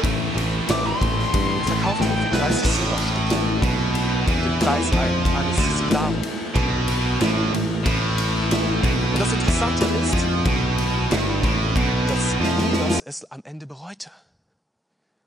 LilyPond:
<<
  \new Staff \with { instrumentName = "Lead electric guitar" } { \time 4/4 \key a \minor \tempo 4 = 92 r4 d'''16 c'''4. a''16 g''8 b'8 | r1 | r1 | r1 |
r1 | }
  \new Staff \with { instrumentName = "Distorted electric guitar" } { \clef bass \time 4/4 \key a \minor <a, e>8 <a, e>8 <a, e>8 <a, e>8 <a, e>8 <a, e>8 <a, e>8 <b, fis b>8 | a,4. b,4 e4 f8~ | f8 d8 a,8 r8 b,4 a,8 a,8 | a,4. b,4 e4 f8 |
b,4 g,8 a,8 b,4 f4 | }
  \new Staff \with { instrumentName = "Distorted electric guitar" } { \clef bass \time 4/4 \key a \minor <a, e a>2.~ <a, e a>8 r8 | a,4. b,4 e4 f8~ | f8 d8 a,8 r8 b,4 a,8 a,8 | a,4. b,4 e4 f8 |
b,4 g,8 a,8 b,4 f4 | }
  \new Staff \with { instrumentName = "Picked electric bass" } { \clef bass \time 4/4 \key a \minor a,,8 a,,8 a,,8 a,,8 g,8 a,,8 a,,8 b,,8 | a,,4. b,,4 e,4 f,8~ | f,8 d,8 a,,8 r8 b,,4 a,,8 a,,8 | a,,4. b,,4 e,4 f,8 |
b,,4 g,,8 a,,8 b,,4 f,4 | }
  \new DrumStaff \with { instrumentName = "Drums" } \drummode { \time 4/4 <bd cymr>8 cymr8 <cymr sn>8 <bd cymr>16 sn16 <bd cymr>8 cymr8 sn8 sn16 sn16 | <cymc bd>8 cymr8 <cymr sn>8 <bd cymr>8 cymr8 <bd cymr>8 <cymr sn>8 <bd cymr>8 | <bd cymr>8 <bd cymr>8 <cymr sn>8 cymr8 <bd cymr>8 cymr8 <cymr sn>8 cymr8 | <bd cymr>8 cymr8 <cymr sn>8 <bd cymr>8 cymr8 <bd cymr>8 <cymr sn>8 <bd cymr>8 |
<bd cymr>8 cymr8 <cymr sn>8 <bd cymr>8 <bd cymr>8 cymr8 sn16 sn16 sn16 sn16 | }
>>